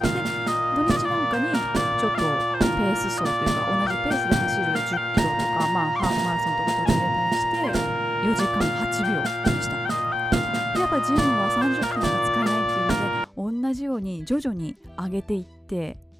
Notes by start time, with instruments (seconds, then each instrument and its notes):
Already playing: bagpipes A#2 A#3 F4
0.04 bagpipes F5, concert bass drum, snare
0.25 snare
0.47 bagpipes D#5, snare
0.89 bagpipes D5, concert bass drum, snare
0.97 bagpipes D#5
1.05 bagpipes D5
1.32 bagpipes C5, snare
1.54 bagpipes A#4, snare
1.75 bagpipes D5, concert bass drum, snare
2.15 bagpipes D5 F5, snare
2.39 snare
2.54 bagpipes C5
2.61 bagpipes A#4, concert bass drum, snare
3.18 bagpipes D#5
3.25 bagpipes D5, snare
3.46 concert bass drum, snare
3.87 bagpipes F5 G5, snare
4.11 bagpipes G5, snare
4.32 concert bass drum, snare
4.75 bagpipes F5, snare
4.93 bagpipes F5 G5
5.17 bagpipes A#5, concert bass drum, snare
5.39 snare
5.60 snare
5.96 bagpipes C6 D6
6.03 bagpipes A#5, concert bass drum, snare
6.46 snare
6.67 snare
6.86 bagpipes G#5 A#5, concert bass drum, snare
7.32 snare
7.53 snare
7.64 bagpipes C6
7.68 bagpipes C5
7.74 bagpipes A#4, concert bass drum, snare
8.39 bagpipes D5, snare
8.60 bagpipes F5, concert bass drum, snare
9.04 bagpipes G5, snare
9.25 bagpipes F5, snare
9.44 bagpipes F5 G5, concert bass drum, snare
9.86 bagpipes G5, snare
9.90 bagpipes D#5
10.12 bagpipes G5
10.32 bagpipes F5, concert bass drum, snare
10.54 snare
10.75 bagpipes D#5, snare
11.18 bagpipes D5, concert bass drum, snare
11.61 bagpipes C5, snare
11.82 bagpipes A#4, snare
11.92 bagpipes D#5 F5
12.03 bagpipes D5, concert bass drum, snare
12.42 bagpipes D5 F5, snare
12.68 snare
12.89 bagpipes A#4, concert bass drum, snare